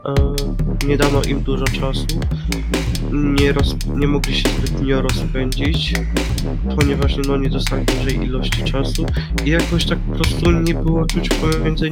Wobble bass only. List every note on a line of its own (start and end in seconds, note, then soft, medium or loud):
0.17 1.23 D1 loud
1.24 1.44 F1 medium
1.45 2.21 D1 medium
2.44 2.94 A1 medium
2.95 3.58 D1 medium
3.59 4.65 D1 loud
4.67 4.87 F1 medium
4.88 5.64 D1 medium
5.87 6.37 A1 medium
6.38 6.61 D1 medium
6.59 7.01 C2 loud
7.02 8.08 D1 loud
8.09 8.30 F1 medium
8.31 9.06 D1 medium
9.29 9.80 A1 medium
9.81 10.44 D1 medium
10.45 11.51 D1 loud
11.52 11.72 F1 medium
11.74 11.83 D1 medium